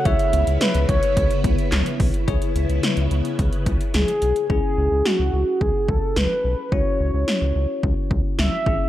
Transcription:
<<
  \new Staff \with { instrumentName = "Soft synth lead" } { \time 4/4 \key cis \minor \tempo 4 = 108 e''4 b'8 cis''4 r4. | r2. gis'4 | gis'4 fis'4 gis'8 a'8 b'4 | cis''2 r4 e''4 | }
  \new Staff \with { instrumentName = "Tine electric piano" } { \time 4/4 \key cis \minor <e' gis' cis''>1 | <e' gis' cis''>1 | <cis' e' gis'>1 | <cis' e' fis'>2.~ <cis' e' fis'>8 <cis' e' gis'>8 | }
  \new Staff \with { instrumentName = "String machine" } { \time 4/4 \key cis \minor <cis b e'>1 | <cis b e'>1 | r1 | r1 | }
  \new Staff \with { instrumentName = "Analog synth bass" } { \clef bass \time 4/4 \key cis \minor cis,16 r16 cis,16 cis,16 r16 cis,16 cis,16 r16 cis,16 r16 cis,16 r16 cis,16 r16 b,,16 r16 | cis,16 r16 cis,16 cis,16 r16 cis,16 cis,16 r16 cis,16 r16 cis,16 r16 cis,16 r16 b,,16 r16 | cis,16 r16 cis,16 cis,16 r16 cis,16 cis,16 r16 cis,16 r16 cis,16 r16 cis,16 r16 b,,16 r16 | cis,16 r16 cis,16 cis,16 r16 cis,16 cis,16 r16 cis,16 r16 cis,16 r16 cis,16 r16 gis,,16 r16 | }
  \new DrumStaff \with { instrumentName = "Drums" } \drummode { \time 4/4 <hh bd>16 hh16 hh16 hh16 <hh sn>16 hh16 <hh bd>16 hh16 <hh bd>16 hh16 <hh bd>16 hh16 <hc hh sn>16 hh16 <hho bd>16 hh16 | <hh bd>16 hh16 hh16 hh16 <hh sn>16 hh16 hh16 hh16 <hh bd>16 hh16 <hh bd>16 hh16 <hh sn>16 hh16 hh16 hh16 | bd4 sn4 bd8 bd8 sn4 | bd4 sn4 bd8 bd8 sn8 bd8 | }
>>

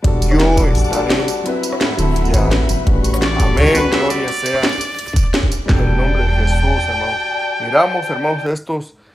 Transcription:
<<
  \new Staff \with { instrumentName = "String section" } { \time 4/4 \key e \minor \tempo 4 = 170 << { <fis'' d'''>1 | e''1 | cis'''1 | r1 |
<d'' g'' a''>1~ | <d'' g'' a''>1 | } \\ { a''1 | <fis'' b''>1~ | <fis'' b''>1 | r1 |
r1 | r1 | } >> }
  \new Staff \with { instrumentName = "Muted trumpet" } { \time 4/4 \key e \minor r1 | r1 | r4 d''4 cis''8 b'8 e''8 d''8~ | d''2.~ d''8 r8 |
g''1~ | g''1 | }
  \new Staff \with { instrumentName = "Grand piano" } { \time 4/4 \key e \minor <g d' fis' a'>4. <g d' fis' a'>4 <g d' fis' a'>4. | <fis c' e' b'>4. <fis c' e' a'>4 <fis c' e' b'>4. | <g cis' fis' b'>4. <g cis' fis' a'>4 <g cis' fis' b'>4. | r1 |
<fis g d' a'>1~ | <fis g d' a'>1 | }
  \new Staff \with { instrumentName = "Detuned saw bass" } { \clef bass \time 4/4 \key e \minor e,,4. e,,8 a,,8 r4. | r4. d,,8 d,,8 a,,4 fis,,8 | a,,4. a,,8 cis,8 r4. | r1 |
e,,2. r4 | r1 | }
  \new DrumStaff \with { instrumentName = "Drums" } \drummode { \time 4/4 <hh bd>8 <hh tamb>16 ss16 <hh sn>8 <hh bd tamb>8 hh16 tamb16 <hh tamb>8 <hh sn>16 ss16 <hh tamb>8 | hh8 <hh tamb>16 ss16 <hh sn>8 <hh tamb>8 hh16 tamb16 <hh bd tamb>8 <hh sn>8 <hh tamb>8 | <hh bd>8 <hh tamb>16 ss16 <hh sn>8 <hh bd tamb>8 hh16 tamb16 <hh tamb>8 <hh sn>16 ss16 <hh tamb>8 | hh8 <hh tamb>16 ss16 <hh sn>16 tamb16 <hh tamb>8 hh16 tamb16 <hh bd tamb>8 <hh sn>16 bd16 <hh tamb>8 |
<bd sn>4 r4 r4 r4 | r4 r4 r4 r4 | }
>>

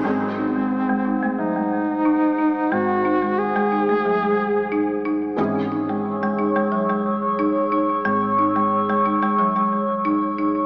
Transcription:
<<
  \new Staff \with { instrumentName = "Ambient pad" } { \time 4/4 \tempo 4 = 90 << { <bis' fis''>1~ | <bis' fis''>1 | <cis'' cis''' e'''>1~ | <cis'' cis''' e'''>1 | } \\ { gis'1~ | gis'1~ | gis'1~ | gis'1 | } >> }
  \new Staff \with { instrumentName = "Duduk" } { \time 4/4 bis2 dis'2 | fis'4 gis'2~ gis'8 r8 | r1 | r1 | }
  \new Staff \with { instrumentName = "Felt piano" } { \time 4/4 <fis bis dis' gis'>1~ | <fis bis dis' gis'>1 | <e gis cis' gis'>1~ | <e gis cis' gis'>1 | }
  \new Staff \with { instrumentName = "Marimba" } { \clef bass \time 4/4 gis16 r16 dis'16 gis8 gis16 dis'16 a16 fis16 gis8. dis'16 r16 dis'16 r16 | gis16 r16 dis'16 gis8 gis16 dis'16 a16 fis16 gis8. dis'16 r16 dis'16 r16 | gis16 r16 dis'16 gis8 gis16 dis'16 gis16 fis16 gis8. dis'16 r16 dis'16 r16 | gis16 r16 dis'16 gis8 gis16 dis'16 gis16 fis16 gis8. dis'16 r16 dis'16 r16 | }
  \new Staff \with { instrumentName = "Upright bass" } { \clef bass \time 4/4 gis,,1 | gis,,1 | gis,,1 | gis,,1 | }
>>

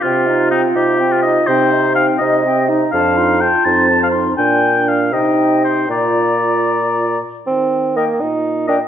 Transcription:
<<
  \new Staff \with { instrumentName = "Flute" } { \time 6/8 \key c \minor \tempo 4. = 83 g''8 ees''8 g''8 ees''8 g''8 ees''8 | \key ees \major g''8 ees''8 g''8 ees''8 g''8 ees''8 | a''8 c'''8 a''8 c'''8 a''8 c'''8 | aes''4. g''4. |
bes''2~ bes''8 r8 | r4 g''16 r4 r16 g''16 r16 | }
  \new Staff \with { instrumentName = "Oboe" } { \time 6/8 \key c \minor f'4 ees'8 g'8. f'16 ees''8 | \key ees \major c''4 f''8 ees''4 r8 | f''4 g''8 a''8. f''16 r8 | g''4 f''8 ees''4 c''8 |
d''2~ d''8 r8 | r4 ees''16 r4 r16 ees''16 r16 | }
  \new Staff \with { instrumentName = "Clarinet" } { \time 6/8 \key c \minor c'8 ees'8 c'8 ees'8 c'8 ees'8 | \key ees \major c'8 ees'8 c'8 ees'8 c'8 ees'8 | f'8 ees'8 f'8 ees'8 f'8 ees'8 | d'4. ees'4. |
f'2~ f'8 r8 | r4 bes'16 r4 r16 bes'16 r16 | }
  \new Staff \with { instrumentName = "French horn" } { \time 6/8 \key c \minor f'2. | \key ees \major ees'4. g'8 g'8 ees'8 | d'4 r8 c'4. | d'4. ees'4. |
f'2~ f'16 r8. | ees4. bes,4. | }
  \new Staff \with { instrumentName = "Bassoon" } { \clef bass \time 6/8 \key c \minor c4. c4. | \key ees \major c4. c4. | f,4. f,4. | bes,4. c4. |
bes,2~ bes,8 r8 | c'4 bes8 ees'4 d'8 | }
>>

